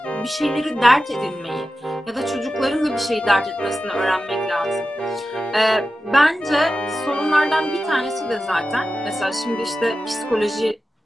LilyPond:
<<
  \new Staff \with { instrumentName = "Soprano saxophone" } { \time 3/4 \key g \phrygian \tempo 4 = 84 ees''4 c''4. r8 | d''4 f''4 ees''4 | d''4 bes'4. r8 | ees''4 g''4 f''4 |
fis''4 b''4 a''4 | }
  \new Staff \with { instrumentName = "Alto saxophone" } { \time 3/4 \key g \phrygian g'8 g'8 g'8 g'8 g'8 g'8 | g'8 g'8 g'8 g'8 g'8 g'8 | g'8 g'8 g'8 g'8 g'8 g'8 | g'2. |
d'2. | }
  \new Staff \with { instrumentName = "Tenor saxophone" } { \time 3/4 \key g \phrygian c'8 c'8 c'8 c'8 c'8 c'8 | bes8 bes8 bes8 bes8 bes8 bes8 | bes8 bes8 bes8 bes8 bes8 bes8 | ees16 g16 aes16 c'16 aes16 g16 ees16 g16 aes16 c'16 aes16 g16 |
d16 fis16 a16 c'16 a16 fis16 d16 fis16 a16 c'16 a16 fis16 | }
  \new Staff \with { instrumentName = "Bass clarinet" } { \clef bass \time 3/4 \key g \phrygian ees8 ees8 ees8 ees8 ees8 ees8 | g,8 g,8 g,8 g,8 g,8 g,8 | bes,8 bes,8 bes,8 bes,8 bes,8 bes,8 | aes,4 r2 |
a,4 r2 | }
>>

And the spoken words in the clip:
bir şeyleri dert edinmeyi ya da çocukların da bir şeyi dert etmesini öğrenmek lazım. Ee, bence sorunlardan bir tanesi de zaten mesela şimdi işte psikoloji